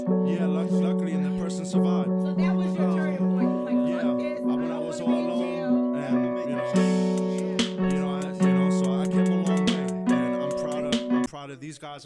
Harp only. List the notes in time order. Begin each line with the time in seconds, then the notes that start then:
0.06 F#3 F#4 A4
0.12 C#5
0.37 F#3 F#4 A4
0.43 C#5
0.69 F#3 F#4 A4
0.75 C#5
1.10 F#3 F#4 A4
1.16 C#5
1.73 F#3 F#4 A4
1.79 C#5
2.05 F#3 F#4 A4
2.10 C#5
2.36 F#3 F#4 A4
2.41 C#5
2.77 F#3 F#4 A4
2.83 C#5
3.18 F#3 F#4 A4
3.24 C#5
3.40 B3 F#4 C#5
3.46 D5
3.71 B3 F#4 C#5
3.77 D5
4.02 B3 F#4 C#5
4.08 D5
4.43 B3 F#4 C#5
4.49 D5
5.06 B3 F#4 C#5
5.12 D5
5.37 B3 F#4 C#5
5.43 D5
5.69 B3 F#4 C#5
5.75 E5
6.10 B3 F#4 C#5
6.16 D5
6.52 B3 F#4 C#5
6.58 D5
6.73 F#3 F#4 A4
6.79 C#5
7.78 F#3 F#4 A4
7.84 C#5
8.40 F#3 F#4 A4
8.46 C#5
9.12 F#3 F#4 A4
9.18 C#5
9.45 F#3 F#4 A4
9.50 E5
10.06 B3 F#4 C#5
10.12 D5
11.10 B3 F#4 C#5
11.16 D5